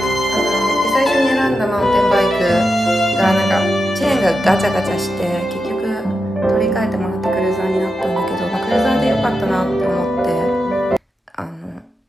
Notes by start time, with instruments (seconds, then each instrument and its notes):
Already playing: grand piano C2, violin C6
0.00 grand piano C3
0.35 grand piano D4 F4 A4
0.70 grand piano D4
1.06 grand piano D4 F4 A4, violin A5
1.43 grand piano C3
1.77 grand piano B1, violin B4
2.11 grand piano G4 B4, violin D5
2.30 violin E5
2.47 grand piano A2, violin F5
2.86 grand piano F4 C5
3.22 grand piano G2, violin D5
3.61 grand piano F4 G4
4.02 grand piano C2, violin D5
4.45 grand piano G2
4.86 grand piano C4 E4 G4, violin C5
5.27 grand piano C4
5.64 grand piano C4 E4 G4
6.05 grand piano G2
6.36 grand piano D5
6.42 grand piano C2 E4 G4 C5
6.69 grand piano G2
6.97 grand piano G3
7.24 grand piano E4 C5 E5 A5, violin C5
7.50 grand piano G4
7.76 grand piano E4
7.99 grand piano G4 C5 E5 G5, violin A4
8.16 grand piano B5
8.24 grand piano E4
8.34 grand piano A5
8.47 grand piano G3
8.53 grand piano G5
8.71 grand piano D2 B4 D5 F5
8.96 grand piano D3
9.06 grand piano E5
9.21 grand piano G3
9.46 grand piano B3, violin G4
9.70 grand piano G4
9.81 violin B4, grand piano D5
9.94 grand piano B3
10.17 grand piano G4 B4 D5 F5
10.42 grand piano B3
10.66 grand piano G3
10.71 grand piano D5
10.91 grand piano C2 G4 C5 E5, violin C5